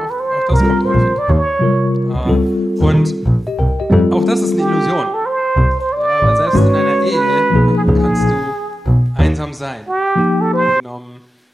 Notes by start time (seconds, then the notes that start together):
Already playing: A4
0.10 B4
0.20 C5
0.51 C2 A#4
0.60 G3 C4 F4
0.64 A4
0.70 A#4
0.85 C5
0.95 A#1
1.18 D5
1.29 D#2 C#5
1.59 C3 F#3 F4 A#4
1.66 G3
2.15 C#2
2.25 C#2 F#3 C4 F4
2.29 G3 A4
2.81 D#2
2.93 D#3
3.26 A#1
3.47 G4 D#5
3.59 C2 A#4 G5
3.80 G4 D#5
3.89 F2 G3 C4 F4 A4
4.59 G4
5.14 A4
5.26 C5
5.57 C2
5.80 C5
5.92 D5
6.23 A1
6.47 C5
6.53 G#1 G#3 C#4 F#4
6.57 B4 C#5
7.12 B4
7.51 B1 F3 A#3 D#4
7.56 G#4
7.77 G#4
7.85 C#2 F3 A#3 D#4 G#4
7.89 G#4
8.09 A#1
8.20 A#1
8.86 B1
9.19 D#2
9.88 G4
10.15 F3 A#3 D#4 G4
10.41 A4
10.53 C5